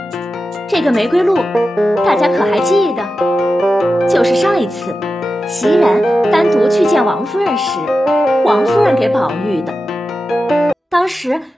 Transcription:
Already playing: kora A#2 F3 F5
0.11 kora F3, shaker
0.22 shaker
0.34 kora A#4
0.52 kora F5, shaker
0.73 kora F3, shaker
0.94 kora D#5, shaker
1.04 shaker
1.36 kora F3
1.55 bassoon A#3, kora D5
1.77 bassoon G#3
1.96 bassoon G3, kora C4
2.17 bassoon F3
2.37 bassoon G#3, kora A#4
2.58 bassoon F3, kora C4
2.98 kora D#5
3.18 bassoon F3, kora C4
3.39 kora A#4
3.59 bassoon G3, kora D5
3.80 kora A#2, bassoon F3
4.01 kora G5
4.42 kora F3
4.82 kora D#5
5.02 kora F3
5.22 kora A#4
5.42 kora G#5
5.63 kora F3, bassoon G#3
5.83 kora D#5
6.03 bassoon A#3, kora G5
6.24 kora F3, bassoon G#3
6.44 kora D5
6.84 kora C4
7.26 kora A#4
7.46 kora C4
7.67 kora F4
7.87 bassoon C4, kora D#5
8.06 kora C4, bassoon D4
8.26 bassoon C4, kora A#4
8.46 bassoon G#3, kora D5
8.66 kora A#2, bassoon A#3
8.85 bassoon C4, kora G5
9.29 kora F3
9.69 kora D#5
9.88 kora F3
10.09 kora A#4
10.29 bassoon A#3, kora G#5
10.49 kora F3, bassoon D4
10.69 kora D#5

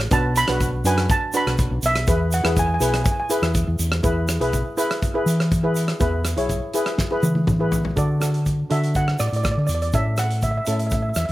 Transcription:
0.11 fingered electric bass B1, steel pan D4 F#4 B4 A5, kick, closed hi-hat, shaker
0.36 steel pan B5, closed hi-hat, shaker
0.48 fingered electric bass B1, steel pan D4 F#4 B4, cross-stick, closed hi-hat, shaker
0.61 kick, closed hi-hat, shaker
0.84 fingered electric bass F#2, steel pan D4 F#4 B4 G#5, closed hi-hat, shaker
0.98 cross-stick, closed hi-hat
1.10 steel pan A5, kick, closed hi-hat, shaker
1.33 steel pan D4 F#4 B4 B5, closed hi-hat, shaker
1.46 fingered electric bass B1, cross-stick, closed hi-hat, shaker
1.58 kick, closed hi-hat, shaker
1.71 fingered electric bass B1
1.83 fingered electric bass B1, steel pan E5, closed hi-hat, shaker
1.95 cross-stick, closed hi-hat, shaker
2.07 fingered electric bass E2, steel pan E4 G#4 B4, kick, closed hi-hat, shaker
2.32 steel pan F#5, closed hi-hat, shaker
2.43 fingered electric bass E2, steel pan E4 G#4 B4, cross-stick, closed hi-hat, shaker
2.57 steel pan G#5, kick, closed hi-hat, shaker
2.67 steel pan G#5
2.74 steel pan G#5
2.80 fingered electric bass B1, steel pan E4 G#4 B4 G#5, closed hi-hat, shaker
2.89 steel pan G#5
2.94 steel pan G#5, cross-stick, closed hi-hat
3.04 steel pan G#5, kick, closed hi-hat, shaker
3.12 steel pan G#5
3.20 steel pan G#5
3.30 steel pan E4 G#4 B4, closed hi-hat, shaker
3.42 fingered electric bass E2, cross-stick, closed hi-hat, shaker
3.55 kick, closed hi-hat, shaker
3.67 fingered electric bass E2
3.79 fingered electric bass E2, closed hi-hat, shaker
3.92 cross-stick, closed hi-hat, shaker
4.03 fingered electric bass E2, steel pan E4 G#4 B4, kick, closed hi-hat, shaker
4.28 cross-stick, closed hi-hat, shaker
4.40 fingered electric bass B1, steel pan E4 G#4 B4, closed hi-hat, shaker
4.53 kick, closed hi-hat, shaker
4.77 steel pan E4 G#4 B4, closed hi-hat, shaker
4.91 cross-stick, closed hi-hat
5.02 kick, closed hi-hat, shaker
5.14 steel pan E4 G#4 B4
5.26 fingered electric bass E3, closed hi-hat, shaker
5.40 cross-stick, closed hi-hat
5.52 kick, closed hi-hat, shaker
5.63 steel pan E4 G#4 B4
5.75 closed hi-hat, shaker
5.88 cross-stick, closed hi-hat
6.00 fingered electric bass E2, steel pan E4 G#4 B4, kick, closed hi-hat, shaker
6.25 cross-stick, closed hi-hat, shaker
6.37 fingered electric bass B1, steel pan E4 G#4 C#5, closed hi-hat, shaker
6.49 kick, closed hi-hat, shaker
6.74 steel pan E4 G#4 B4, closed hi-hat, shaker
6.86 cross-stick, closed hi-hat
6.98 kick, snare, shaker
7.11 steel pan E4 G#4 B4
7.23 fingered electric bass E3, high tom, shaker
7.35 high tom
7.47 kick, mid tom, shaker
7.59 steel pan E4 G#4 B4
7.72 floor tom, shaker
7.85 floor tom
7.96 fingered electric bass D3, steel pan D4 F#4 A4 D5, kick, closed hi-hat, shaker
8.20 steel pan D4 F#4 A4, cross-stick, closed hi-hat, shaker
8.34 closed hi-hat
8.46 kick, closed hi-hat, shaker
8.70 fingered electric bass D3, steel pan D4 F#4 A4 E5, closed hi-hat
8.83 closed hi-hat, shaker
8.95 steel pan F#5, kick, closed hi-hat, shaker
9.08 cross-stick
9.19 fingered electric bass A2, steel pan D5, cross-stick, closed hi-hat, shaker
9.27 steel pan D5
9.32 fingered electric bass A2, closed hi-hat
9.36 steel pan D5
9.44 steel pan D5, kick, cross-stick, closed hi-hat, shaker
9.52 steel pan D5
9.57 fingered electric bass D3, steel pan D5
9.67 fingered electric bass E2, steel pan D5, closed hi-hat, shaker
9.75 steel pan D5
9.81 steel pan D5, closed hi-hat, shaker
9.93 fingered electric bass A2, steel pan C#4 E4 A4 E5, kick, closed hi-hat, shaker
10.17 steel pan F#5, cross-stick, closed hi-hat, shaker
10.31 closed hi-hat
10.42 steel pan E5, kick, closed hi-hat, shaker
10.51 steel pan E5
10.57 steel pan E5
10.65 fingered electric bass A2, steel pan C#4 E4 A4 E5, closed hi-hat, shaker
10.72 steel pan E5
10.79 steel pan E5, closed hi-hat, shaker
10.87 steel pan E5, shaker
10.92 steel pan E5, kick, closed hi-hat
11.02 steel pan E5
11.09 steel pan E5
11.15 fingered electric bass E2, steel pan E5, cross-stick, closed hi-hat, shaker
11.26 steel pan E5

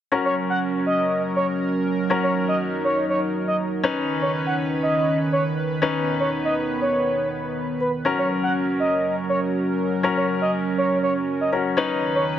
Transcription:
0.12 analog synth pad F#3 C#4 A#4, grand piano C#4 F#4 A#4
0.25 analog synth lead C#5
0.50 analog synth lead F#5
0.86 analog synth lead D#5
1.36 analog synth lead C#5
2.10 grand piano C#4 F#4 A#4, analog synth pad D#4
2.23 analog synth lead C#5
2.48 analog synth lead D#5
2.85 analog synth lead C#5
3.09 analog synth lead C#5
3.48 analog synth lead D#5
3.83 analog synth pad D#3 C#4 B4, grand piano C#4 D#4 B4
4.22 analog synth lead C#5
4.46 analog synth lead F#5
4.83 analog synth lead D#5
5.33 analog synth lead C#5
5.82 analog synth pad B3, grand piano C#4 D#4 B4
6.20 analog synth lead C#5
6.45 analog synth lead D#5
6.81 analog synth lead C#5
7.81 analog synth lead B4
8.05 analog synth pad F#3 C#4 A#4, grand piano C#4 F#4 A#4
8.18 analog synth lead C#5
8.43 analog synth lead F#5
8.80 analog synth lead D#5
9.29 analog synth lead C#5
10.03 grand piano C#4 F#4 A#4
10.17 analog synth lead C#5
10.42 analog synth lead D#5
10.78 analog synth lead C#5
11.03 analog synth lead C#5
11.41 analog synth lead D#5
11.52 grand piano C#4 F#4 A#4
11.77 analog synth pad D#3 B4, grand piano C#4 D#4 B4
12.15 analog synth lead C#5

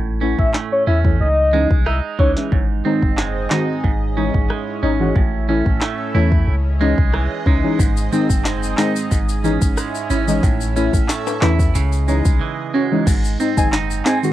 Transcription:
Already playing: sub bass A1, clean electric guitar A2 C#4
0.21 synth stab E3 A3 C#4 E4, clean electric guitar C#4
0.39 sub bass A1, soft synth lead E5, kick
0.54 clean electric guitar A3, snare, clap
0.72 soft synth lead C#5
0.87 sub bass E2, synth stab C#4 E4, clean electric guitar C#4, soft synth lead E5
1.04 synth stab E3 A3 C#4 E4, kick
1.20 sub bass C#2, soft synth lead D#5
1.53 synth stab E3 G#3 C#4 D#4, clean electric guitar G#3
1.71 sub bass C2, kick
1.86 clean electric guitar D#4, soft synth lead E5, cross-stick
2.19 sub bass C#2, clean electric guitar E3, synth stab C#4 D#4, soft synth lead C#5, kick
2.36 synth stab E3 G#3 C#4 E4, snare
2.52 sub bass G#1, clean electric guitar G#2, analog synth pad C4 D#4 G#4 D#5, kick
2.85 synth stab D#3 G#3 C4 D#4, clean electric guitar C4
3.02 sub bass F#1, kick
3.18 clean electric guitar G#3, snare, clap
3.50 synth stab D#3 G#3 C4 F#4, clean electric guitar D#4, snare, clap
3.84 sub bass G#1, clean electric guitar G#2, analog synth pad C#4 E4, kick
4.16 synth stab E3 G#3 C#4 D#4, clean electric guitar C#4
4.34 sub bass G#1, kick
4.50 clean electric guitar G#3, cross-stick
4.82 sub bass G#1, synth stab C#4 D#4, clean electric guitar C#4
5.00 synth stab E3 G#3 C#4 F#4
5.16 sub bass A1, clean electric guitar A2, analog synth pad C#4 A4 E5, kick
5.48 synth stab E3 A3 C#4 E4, clean electric guitar C#4
5.66 sub bass A1, kick
5.81 clean electric guitar A3, snare, clap
6.14 sub bass E2, synth stab E3 A3 C#4 E4, clean electric guitar E4
6.32 kick
6.48 sub bass C#2, analog synth pad G#4 D#5
6.80 synth stab E3 G#3 C#4 D#4, clean electric guitar G#3
6.98 sub bass C2, kick
7.14 clean electric guitar E3, cross-stick
7.46 sub bass C#2, clean electric guitar G#3, synth stab C#4 D#4, kick
7.63 synth stab E3 G#3 C#4 D#4
7.79 sub bass G#1, clean electric guitar G#2, analog synth pad C4 D#4 G#4, kick, shaker
7.97 shaker
8.12 synth stab D#3 G#3 C4 D#4, clean electric guitar C4, shaker
8.30 sub bass F#1, kick, shaker
8.45 clean electric guitar G#3, snare, clap, shaker
8.63 shaker
8.77 synth stab D#3 G#3 C4 D#4, clean electric guitar D#4, snare, clap, shaker
8.96 shaker
9.11 sub bass G#1, clean electric guitar G#2, analog synth pad C#4 E4, kick, shaker
9.29 shaker
9.43 synth stab E3 G#3 C#4 D#4, clean electric guitar C#4, shaker
9.62 sub bass G#1, kick, shaker
9.77 clean electric guitar G#3, cross-stick, shaker
9.95 shaker
10.10 sub bass G#1, synth stab C#4 E4, clean electric guitar C#4, shaker
10.27 synth stab E3 G#3 C#4 D#4, shaker
10.43 sub bass A1, clean electric guitar A2, analog synth pad A4 E5, kick, closed hi-hat, shaker
10.61 shaker
10.75 synth stab E3 A3 C#4 E4, clean electric guitar C#4, shaker
10.93 sub bass A1, kick, shaker
11.09 clean electric guitar A3, snare, clap, closed hi-hat, shaker
11.27 high timbale, shaker
11.41 sub bass E2, synth stab E3 A3 C#4 E4, clean electric guitar E4, snare, clap, high timbale, shaker
11.59 kick, shaker
11.75 sub bass C#2, clean electric guitar C#3, analog synth pad G#4 D#5, closed hi-hat, shaker
11.92 shaker
12.08 synth stab E3 G#3 C#4 D#4, clean electric guitar G#3, shaker
12.25 sub bass C2, kick, shaker
12.41 clean electric guitar E3
12.74 clean electric guitar G#3, synth stab C#4 F#4
12.91 synth stab E3 G#3 C#4 D#4
13.07 sub bass G#1, clean electric guitar G#2, kick, closed hi-hat, crash, shaker
13.24 shaker
13.39 synth stab C4 D#4, clean electric guitar C4, shaker
13.57 sub bass F#1, synth stab D#3 G#3 C4 D#4, soft synth lead G#5, kick, shaker
13.72 clean electric guitar D#4, snare, clap, closed hi-hat, shaker
13.91 shaker
14.05 synth stab C4 D#4, clean electric guitar C4, soft synth lead G#5, snare, clap, shaker
14.23 synth stab D#3 G#3 C4 F#4, shaker

